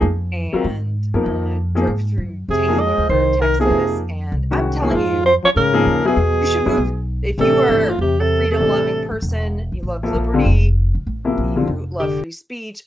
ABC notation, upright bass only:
X:1
M:4/4
L:1/8
Q:"Swing" 1/4=196
K:Fphr
V:1 name="Upright bass" clef=bass
F,,3 z A,,3 G,, | F,,4 A,,2 G,,2 | F,,3 E,, C,,4 | F,,4 C,,4 |
F,,3 z A,,2 E,,2 | =E,,3 F,, =B,,,4 | [K:Aphr] A,,,2 G,,,2 E,,4 | A,,,3 ^G,,, E,,,3 B,,, |
A,,,2 B,,,2 F,,,3 B,,, | A,,,2 B,,,2 F,,,4 |]